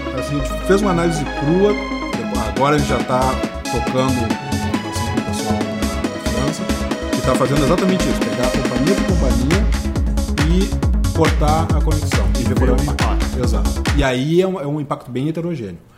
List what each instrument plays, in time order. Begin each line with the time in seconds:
Already playing: analog synth bass C#2, string section C#3 G#3 B3 E4, supersaw synth C#5
0.06 synth arpeggio sound E4
0.17 synth arpeggio sound C#4, supersaw synth D#5
0.28 synth arpeggio sound C#3
0.39 analog synth bass G#1, string section C3 D#3 D#4, synth arpeggio sound C4
0.50 synth arpeggio sound G#3, supersaw synth D#5
0.61 synth arpeggio sound C4
0.72 synth arpeggio sound D#4
0.83 synth arpeggio sound C4, supersaw synth F#5
0.93 synth arpeggio sound C3
1.04 synth arpeggio sound C4
1.15 synth arpeggio sound G#3
1.26 synth arpeggio sound C4, supersaw synth G#5, swell
1.37 synth arpeggio sound D#4
1.48 synth arpeggio sound C4
1.59 synth arpeggio sound C3
1.69 synth arpeggio sound C4, supersaw synth C6
1.80 synth arpeggio sound G#3
1.91 synth arpeggio sound C4, supersaw synth C6
2.02 synth arpeggio sound D#4
2.13 string section C#3 G#3 B3 E4, synth arpeggio sound C#4, supersaw synth E5 G#5, digital synth lead G#5, kick, snare, closed hi-hat, riser
2.24 synth arpeggio sound E4, high conga
2.35 analog synth bass C#2, synth arpeggio sound C#4, open hi-hat
2.46 analog synth bass C#2, synth arpeggio sound C#3, closed hi-hat
2.56 synth arpeggio sound C#4, supersaw synth D#5 F#5, digital synth lead F#5, kick, snare, closed hi-hat
2.67 synth arpeggio sound G#3
2.78 analog synth bass C#2, synth arpeggio sound C#4, open hi-hat, high conga
2.89 analog synth bass C#2, synth arpeggio sound E4, supersaw synth D#5 F#5, digital synth lead F#5, closed hi-hat
3.00 synth arpeggio sound C#4, kick, snare, closed hi-hat
3.11 synth arpeggio sound C#3, closed hi-hat, high conga
3.22 analog synth bass C#2, synth arpeggio sound C#4, supersaw synth C#5 E5, digital synth lead E5, open hi-hat
3.32 analog synth bass C#2, synth arpeggio sound G#3, closed hi-hat
3.43 synth arpeggio sound C#4, kick, snare, closed hi-hat
3.54 analog synth bass C#2, synth arpeggio sound E4, closed hi-hat
3.65 synth arpeggio sound C#4, supersaw synth E5 G#5, digital synth lead G#5, open hi-hat
3.76 analog synth bass C#2, synth arpeggio sound C#3, closed hi-hat
3.87 string section C#3 A3 F#4, synth arpeggio sound C#4, kick, snare, closed hi-hat
3.98 synth arpeggio sound G#3, supersaw synth E5 G#5, digital synth lead G#5, high conga
4.08 analog synth bass F#2, synth arpeggio sound C#4, open hi-hat
4.19 analog synth bass F#2, synth arpeggio sound E4, closed hi-hat
4.30 synth arpeggio sound C#4, supersaw synth F#5 A5, digital synth lead A5, kick, snare, closed hi-hat
4.41 synth arpeggio sound C#3
4.52 analog synth bass F#2, synth arpeggio sound C#4, open hi-hat, high conga
4.63 analog synth bass F#2, synth arpeggio sound G#3, closed hi-hat
4.74 synth arpeggio sound C#4, supersaw synth G#5 B5, digital synth lead B5, kick, snare, closed hi-hat
4.85 synth arpeggio sound E4, closed hi-hat
4.95 analog synth bass F#2, synth arpeggio sound C#4, open hi-hat
5.06 analog synth bass F#2, synth arpeggio sound C#3, closed hi-hat
5.17 synth arpeggio sound C#4, supersaw synth E5 G#5, digital synth lead G#5, kick, snare, closed hi-hat
5.28 analog synth bass F#2, synth arpeggio sound G#3, closed hi-hat, high conga
5.39 synth arpeggio sound C#4, supersaw synth A4 F#5, digital synth lead F#5, open hi-hat
5.50 analog synth bass F#2, synth arpeggio sound E4, closed hi-hat, high conga
5.61 string section C#3 B3 E4, synth arpeggio sound C#4, supersaw synth C#5 E5, digital synth lead E5, kick, snare, closed hi-hat
5.72 synth arpeggio sound C#3, high conga
5.82 analog synth bass C#2, synth arpeggio sound C#4, snare, open hi-hat
5.93 analog synth bass C#2, synth arpeggio sound G#3, closed hi-hat
6.04 synth arpeggio sound C#4, supersaw synth B4 D#5, digital synth lead D#5, kick, snare, closed hi-hat
6.15 synth arpeggio sound E4
6.26 analog synth bass C#2, synth arpeggio sound C#4, snare, open hi-hat, high conga
6.37 analog synth bass C#2, synth arpeggio sound C#3, supersaw synth B4 D#5, digital synth lead D#5, closed hi-hat
6.48 synth arpeggio sound C#4, supersaw synth C#5 E5, digital synth lead E5, kick, snare, closed hi-hat
6.58 synth arpeggio sound C#3, closed hi-hat, high conga
6.69 analog synth bass C#2, synth arpeggio sound C#4, snare, open hi-hat
6.80 analog synth bass C#2, synth arpeggio sound G#3, closed hi-hat
6.91 synth arpeggio sound C#4, supersaw synth B4 D#5, digital synth lead D#5, kick, snare, closed hi-hat
7.02 analog synth bass C#2, synth arpeggio sound E4, closed hi-hat
7.13 synth arpeggio sound C#4, snare, open hi-hat
7.24 analog synth bass C#2, synth arpeggio sound C#3, supersaw synth B4 D#5, digital synth lead D#5, closed hi-hat
7.34 string section C3 D#3 D#4, synth arpeggio sound C4, supersaw synth C5 D#5, digital synth lead D#5, kick, snare, closed hi-hat
7.45 synth arpeggio sound C3, snare, high conga
7.56 analog synth bass G#1, synth arpeggio sound C4, snare, open hi-hat
7.67 analog synth bass G#1, synth arpeggio sound G#3, snare, closed hi-hat
7.78 synth arpeggio sound C4, supersaw synth C5 D#5, digital synth lead D#5, kick, snare, closed hi-hat
7.89 synth arpeggio sound C3, snare, closed hi-hat
8.00 analog synth bass G#1, synth arpeggio sound C4, snare, open hi-hat, high conga
8.11 analog synth bass G#1, synth arpeggio sound G#3, snare, closed hi-hat
8.21 synth arpeggio sound C4, supersaw synth C5 D#5, digital synth lead D#5, kick, snare, closed hi-hat
8.32 synth arpeggio sound C3, snare, closed hi-hat
8.43 analog synth bass F#1, synth arpeggio sound C4, supersaw synth C5 D#5, digital synth lead D#5, snare, open hi-hat
8.54 analog synth bass G#1, synth arpeggio sound C3, snare, closed hi-hat
8.65 synth arpeggio sound C4, supersaw synth C5 D#5, digital synth lead D#5, kick, snare, closed hi-hat
8.76 analog synth bass G#1, synth arpeggio sound C3, snare, closed hi-hat, high conga
8.87 synth arpeggio sound C4, supersaw synth C5 D#5, digital synth lead D#5, snare, open hi-hat
8.98 analog synth bass G#1, synth arpeggio sound C3, snare, closed hi-hat, high conga
9.09 synth arpeggio sound C#4, kick, closed hi-hat, crash, impact
9.19 synth arpeggio sound E4, high conga
9.30 analog synth bass C#2, synth arpeggio sound C#4, open hi-hat
9.41 analog synth bass C#2, synth arpeggio sound C#3, closed hi-hat
9.52 synth arpeggio sound C#4, kick, clap, closed hi-hat
9.63 synth arpeggio sound G#3
9.74 analog synth bass C#2, synth arpeggio sound C#4, clap, open hi-hat, high conga
9.85 analog synth bass C#2, synth arpeggio sound E4, closed hi-hat
9.96 synth arpeggio sound C#4, kick, closed hi-hat
10.06 synth arpeggio sound C#3, closed hi-hat, high conga
10.17 analog synth bass C#2, synth arpeggio sound C#4, open hi-hat
10.28 analog synth bass C#2, synth arpeggio sound G#3, closed hi-hat
10.39 synth arpeggio sound C#4, kick, clap, closed hi-hat
10.50 analog synth bass C#2, synth arpeggio sound E4, closed hi-hat
10.61 synth arpeggio sound C#4, open hi-hat
10.72 analog synth bass C#2, synth arpeggio sound C#3, closed hi-hat
10.83 synth arpeggio sound C#4, kick, closed hi-hat
10.93 synth arpeggio sound G#3, high conga
11.04 analog synth bass F#2, synth arpeggio sound C#4, open hi-hat
11.15 analog synth bass F#2, synth arpeggio sound E4, closed hi-hat
11.26 synth arpeggio sound C#4, kick, clap, closed hi-hat
11.37 synth arpeggio sound C#3
11.48 analog synth bass F#2, synth arpeggio sound C#4, open hi-hat, high conga
11.59 analog synth bass F#2, synth arpeggio sound G#3, closed hi-hat
11.69 synth arpeggio sound C#4, kick, closed hi-hat
11.80 synth arpeggio sound E4, closed hi-hat
11.91 analog synth bass F#2, synth arpeggio sound C#4, open hi-hat
12.02 analog synth bass F#2, synth arpeggio sound C#3, closed hi-hat
12.13 synth arpeggio sound C#4, kick, clap, closed hi-hat
12.24 analog synth bass F#2, synth arpeggio sound G#3, closed hi-hat, high conga
12.35 synth arpeggio sound C#4, open hi-hat
12.46 analog synth bass F#2, synth arpeggio sound E4, closed hi-hat, high conga
12.56 synth arpeggio sound C#4, kick, closed hi-hat
12.67 synth arpeggio sound C#3, high conga
12.78 analog synth bass C#2, synth arpeggio sound C#4, open hi-hat
12.89 analog synth bass C#2, synth arpeggio sound G#3, closed hi-hat
13.00 synth arpeggio sound C#4, kick, clap, closed hi-hat
13.11 synth arpeggio sound E4
13.22 analog synth bass C#2, synth arpeggio sound C#4, clap, open hi-hat, high conga
13.33 analog synth bass C#2, synth arpeggio sound C#3, closed hi-hat
13.43 synth arpeggio sound C#4, kick, closed hi-hat
13.54 synth arpeggio sound G#3, closed hi-hat, high conga
13.65 analog synth bass C#2, synth arpeggio sound C#4, open hi-hat
13.76 analog synth bass C#2, synth arpeggio sound E4, closed hi-hat
13.87 synth arpeggio sound C#4, kick, clap, closed hi-hat
13.98 analog synth bass C#2, synth arpeggio sound C#3, closed hi-hat